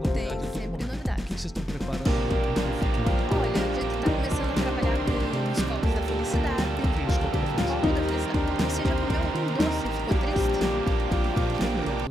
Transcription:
Already playing: grand piano C3 C4 F4 G4 A4
0.04 analog synth bass F1, grand piano C3 C4 F4 C5, kick, snare, closed hi-hat
0.18 snare
0.28 analog synth bass F1, grand piano C4 F4 A4, closed hi-hat
0.43 snare
0.55 analog synth bass F1, snare, closed hi-hat
0.80 analog synth bass A1, snare, closed hi-hat
0.93 snare
1.05 analog synth bass F1, kick, closed hi-hat
1.18 snare, closed hi-hat
1.30 analog synth bass F1, snare, closed hi-hat
1.55 analog synth bass F1, snare, closed hi-hat
1.68 snare
1.79 analog synth bass F1, grand piano C4 F4 C5, snare, open hi-hat
1.93 snare
2.05 analog synth bass A#1, overdriven electric guitar A#2 D3 F3 A#3 D4 G4, grand piano A#2 G3 A#3 C4 D4, string section G4 D5 F5 A#5, kick, crash, ride
2.29 analog synth bass A#1, grand piano A#2 A#3, overdriven electric guitar A#3 D4 G4, kick, ride
2.34 overdriven electric guitar F3
2.44 ride
2.56 analog synth bass A#1, overdriven electric guitar A#2 D3 F3 A#3 D4 G4, snare, ride
2.81 analog synth bass A#1, overdriven electric guitar F3 A#3 D4 G4, kick, ride
2.94 ride
3.04 analog synth bass A#1, overdriven electric guitar F3 A#3, grand piano F3 F4, kick, ride
3.08 overdriven electric guitar D4 G4
3.19 snare, ride
3.30 analog synth bass A#2, grand piano G3 G4, overdriven electric guitar A#3 D4 G4, kick, ride
3.35 overdriven electric guitar F3
3.44 ride
3.55 analog synth bass A#1, overdriven electric guitar A#2 D3 F3 A#3 D4 G4, grand piano F3 F4, snare, ride
3.80 analog synth bass A#1, overdriven electric guitar F3 A#3 D4 G4, ride
3.94 ride
4.05 analog synth bass C2, overdriven electric guitar C3 D#3 G3 C4 D4 G4, grand piano D#3 D#4, string section C5 C6, kick, ride
4.31 analog synth bass C2, grand piano D3 D4, overdriven electric guitar C4 D4 G4, kick, ride
4.35 overdriven electric guitar G3
4.44 ride
4.56 analog synth bass C2, overdriven electric guitar C3 D#3 G3 C4 D4 G4, grand piano C3 C4, snare, ride
4.82 analog synth bass C2, grand piano C3 D#3 C4 D4, overdriven electric guitar G3 C4 D4 G4, kick, ride
4.95 ride
5.07 analog synth bass C2, overdriven electric guitar G3 C4 D4 G4, kick, ride
5.20 snare, ride
5.32 analog synth bass C3, overdriven electric guitar G3 C4 D4 G4, ride
5.46 ride
5.57 analog synth bass C2, overdriven electric guitar C3 D#3 G3 C4 D4 G4, snare, ride
5.82 analog synth bass D2, grand piano G3 A3 A#3, overdriven electric guitar A#3 G4 A4, string section A5 A#5, kick, ride
5.96 ride
6.07 grand piano A#2 A#3, overdriven electric guitar D3 G3 A#3 G4 A4, ride
6.31 analog synth bass D2, grand piano A#2 A#3, overdriven electric guitar G4 A4, kick, ride
6.36 overdriven electric guitar A#3
6.47 ride
6.58 analog synth bass D2, overdriven electric guitar D3 G3 A#3 G4 A4, grand piano G3 A3 A#3, snare, ride
6.84 analog synth bass D2, overdriven electric guitar A#3 G4 A4, kick, ride
6.97 ride
7.07 analog synth bass D2, grand piano F3 F4, overdriven electric guitar G3 A#3 G4, kick, ride
7.12 overdriven electric guitar A4
7.21 snare, ride
7.32 analog synth bass D3, grand piano G3 G4, overdriven electric guitar A#3 G4 A4, kick, ride
7.46 ride
7.58 analog synth bass D2, overdriven electric guitar D3 G3 A#3 G4 A4, grand piano F3 F4, snare, ride
7.83 analog synth bass D#2, grand piano D#3 F3 G3 C4 D#4, overdriven electric guitar G4 A#4, string section D#5 C6, kick, ride
7.87 overdriven electric guitar C4
7.97 ride
8.08 overdriven electric guitar D#3 G3 C4 G4 A#4, ride
8.21 ride
8.33 analog synth bass D#2, grand piano D3 D4, overdriven electric guitar C4 G4 A#4, kick, ride
8.48 ride
8.59 analog synth bass D#2, grand piano C3 C4, overdriven electric guitar D#3 G3 C4 G4 A#4, snare, ride
8.72 ride
8.83 analog synth bass D#2, grand piano C3 C4, overdriven electric guitar C4 G4 A#4, kick, ride
8.98 ride
9.08 analog synth bass D#2, overdriven electric guitar G3 C4 G4 A#4, kick, ride
9.23 snare, ride
9.33 analog synth bass D#3, overdriven electric guitar C4 G4 A#4, ride
9.48 ride
9.58 analog synth bass D#2, overdriven electric guitar D#3 G3 C4 G4 A#4, grand piano D#3 D#4, snare, ride
9.85 analog synth bass A1, overdriven electric guitar C4 G4 A#4, ride
10.00 ride
10.08 analog synth bass A#1, overdriven electric guitar A#2 D3 F3 A#3 D4 G4, grand piano G3 G4, string section F5 D6, kick, ride
10.33 analog synth bass A#1, grand piano D3 G3 C4 G4, overdriven electric guitar A#3 D4 G4, kick, ride
10.38 overdriven electric guitar F3
10.49 ride
10.60 analog synth bass A#1, overdriven electric guitar A#2 D3 F3 A#3 D4 G4, snare, ride
10.85 analog synth bass A#1, overdriven electric guitar F3 A#3 D4 G4, kick, ride
11.00 ride
11.08 analog synth bass A#1, grand piano D3 G3 C4 F4, overdriven electric guitar F3 A#3, kick, ride
11.12 grand piano F3, overdriven electric guitar D4 G4
11.24 snare, ride
11.33 analog synth bass A#2, overdriven electric guitar D4 G4, grand piano F4, kick
11.37 grand piano F3, overdriven electric guitar F3 A#3, ride
11.50 ride
11.61 analog synth bass A#1, overdriven electric guitar A#2 D3 F3 A#3 D4 G4, snare, ride
11.83 analog synth bass A#1, grand piano A#2 A#3, overdriven electric guitar G4, ride
11.87 overdriven electric guitar F3 A#3 D4
12.00 ride

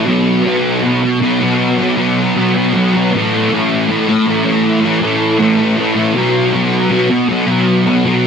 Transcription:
0.05 distorted electric guitar B2 F#3 B3
0.43 distorted electric guitar B2 F#3 B3
0.81 distorted electric guitar B2 F#3 B3
1.02 muted distorted electric guitar stroke
1.20 distorted electric guitar B2 F#3 B3
1.40 distorted electric guitar F#3 B3
1.78 distorted electric guitar F#3 B3
1.96 distorted electric guitar B2 F#3 B3
2.36 distorted electric guitar B2 F#3 B3
2.54 distorted electric guitar F#3 B3
2.73 distorted electric guitar B2 F#3 B3
2.93 distorted electric guitar F#3 B3
3.12 distorted electric guitar A2 E3 A3
3.50 distorted electric guitar A2 E3 A3
3.88 distorted electric guitar A2 E3 A3
4.08 muted distorted electric guitar stroke
4.27 distorted electric guitar A2 E3 A3
4.44 distorted electric guitar E3 A3
4.81 distorted electric guitar A3
4.85 distorted electric guitar E3
5.00 distorted electric guitar A2 E3 A3
5.39 distorted electric guitar A2 E3 A3
5.57 distorted electric guitar E3 A3
5.77 distorted electric guitar A2 E3 A3
5.95 distorted electric guitar E3 A3
6.14 distorted electric guitar B2 F#3 B3
6.53 distorted electric guitar B2 F#3 B3
6.89 distorted electric guitar B2 F#3 B3
7.10 muted distorted electric guitar stroke
7.28 distorted electric guitar B2 F#3 B3
7.47 distorted electric guitar F#3 B3
7.86 distorted electric guitar F#3 B3
8.04 distorted electric guitar B2 F#3 B3

